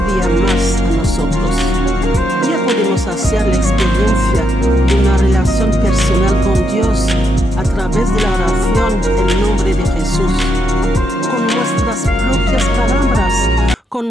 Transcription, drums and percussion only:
0.09 open hi-hat, shaker
0.22 shaker
0.37 shaker
0.49 clap, open hi-hat, shaker
0.63 open hi-hat, shaker
0.77 shaker
0.91 open hi-hat, shaker
1.04 kick, open hi-hat, shaker
1.19 open hi-hat
1.31 low conga, shaker
1.46 high conga, shaker
1.59 clap, open hi-hat, shaker
1.74 open hi-hat, shaker
1.87 shaker
2.02 open hi-hat, shaker
2.14 kick, open hi-hat, shaker
2.30 open hi-hat, shaker
2.43 shaker
2.57 shaker
2.69 clap, open hi-hat, shaker
2.84 open hi-hat, shaker
2.97 kick, shaker
3.11 open hi-hat, shaker
3.24 kick, open hi-hat, shaker
3.39 open hi-hat
3.52 low conga, shaker
3.66 high conga, shaker
3.80 clap, open hi-hat, shaker
3.94 open hi-hat, shaker
4.07 shaker
4.22 open hi-hat, shaker
4.34 kick, open hi-hat, shaker
4.49 open hi-hat, shaker
4.63 shaker
4.77 shaker
4.90 clap, open hi-hat, shaker
5.04 open hi-hat, shaker
5.18 shaker
5.32 open hi-hat, shaker
5.45 kick, open hi-hat, shaker
5.59 open hi-hat, shaker
5.72 low conga, shaker
5.86 open hi-hat, high conga, shaker
6.00 clap, open hi-hat, shaker
6.14 open hi-hat, shaker
6.27 high conga, shaker
6.42 kick, open hi-hat, shaker
6.55 kick, open hi-hat, shaker
6.70 open hi-hat, shaker
6.83 kick, shaker
6.97 open hi-hat, high conga, shaker
7.10 clap, open hi-hat, shaker
7.24 open hi-hat, shaker
7.37 kick, shaker
7.51 open hi-hat, shaker
7.65 kick, open hi-hat, shaker
7.79 open hi-hat
7.93 low conga, shaker
8.07 high conga, shaker
8.20 clap, open hi-hat, shaker
8.34 open hi-hat, shaker
8.48 shaker
8.62 open hi-hat, shaker
8.75 kick, open hi-hat, shaker
8.89 open hi-hat, shaker
9.03 shaker
9.17 shaker
9.30 clap, open hi-hat, shaker
9.44 open hi-hat, shaker
9.58 shaker
9.72 open hi-hat, shaker
9.85 kick, open hi-hat, shaker
9.99 open hi-hat
10.13 low conga, shaker
10.27 high conga, shaker
10.40 clap, open hi-hat, shaker
10.55 open hi-hat, shaker
10.69 shaker
10.82 open hi-hat, shaker
10.95 kick, open hi-hat, shaker
11.10 open hi-hat, shaker
11.23 shaker
11.37 shaker
11.50 clap, open hi-hat, shaker
11.64 open hi-hat, shaker
11.78 kick, shaker
11.92 open hi-hat, shaker
12.04 kick, open hi-hat, shaker
12.19 open hi-hat
12.33 low conga, shaker
12.47 high conga, shaker
12.60 clap, open hi-hat, shaker
12.74 open hi-hat, shaker
12.88 shaker
13.02 open hi-hat, shaker
13.15 kick, open hi-hat, shaker
13.30 open hi-hat, shaker
13.43 shaker
13.57 shaker
13.70 clap, open hi-hat, shaker

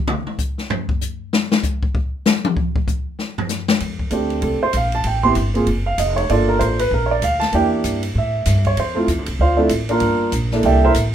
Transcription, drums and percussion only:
0.08 mid tom
0.27 mid tom
0.38 kick, hi-hat pedal
0.58 snare
0.70 floor tom
0.89 kick
1.01 hi-hat pedal
1.33 snare
1.52 snare
1.63 kick, hi-hat pedal
1.83 kick
1.95 kick
2.25 snare, hi-hat pedal
2.45 high tom
2.57 kick
2.76 kick
2.88 kick, hi-hat pedal
3.19 snare
3.38 floor tom
3.49 snare, hi-hat pedal
3.68 snare
3.80 kick, ride
3.99 kick
4.11 kick, hi-hat pedal, ride
4.30 ride
4.42 kick, ride
4.73 kick, hi-hat pedal, ride
4.92 ride
5.04 kick, ride
5.24 kick
5.35 kick, hi-hat pedal, ride
5.55 ride
5.67 kick, ride
5.98 kick, hi-hat pedal, ride
6.18 ride
6.29 kick, ride
6.61 hi-hat pedal, ride
6.79 ride
6.91 kick
7.22 kick, hi-hat pedal, ride
7.41 snare, ride
7.53 kick, ride
7.84 kick, hi-hat pedal, ride
8.03 ride
8.15 kick
8.46 kick, snare, hi-hat pedal, ride
8.65 kick, ride
8.77 kick, ride
9.08 kick, hi-hat pedal, ride
9.26 ride
9.39 kick
9.69 kick, hi-hat pedal, ride
9.89 ride
10.00 kick, ride
10.32 kick, hi-hat pedal, ride
10.51 snare
10.63 kick, ride
10.94 kick, hi-hat pedal, ride

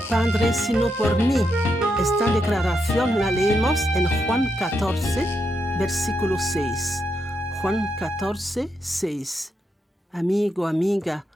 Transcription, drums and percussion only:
0.12 high timbale
0.42 high conga, high timbale, short guiro
0.58 high timbale, short guiro
0.73 high timbale, long guiro
1.03 high conga, high timbale, short guiro
1.19 high timbale, short guiro
1.35 high timbale, long guiro
1.65 high conga, high timbale, short guiro
1.82 high timbale, short guiro
1.97 high timbale, long guiro
2.27 high conga, high timbale, low timbale, short guiro
2.43 high timbale, short guiro
2.59 long guiro
2.89 high conga, short guiro
3.04 short guiro
3.19 long guiro
3.35 high conga
3.50 high conga, short guiro
3.66 short guiro
3.82 long guiro
4.12 high conga, short guiro
4.28 short guiro
4.43 long guiro
4.73 high conga, short guiro
4.89 short guiro
5.04 low conga, long guiro

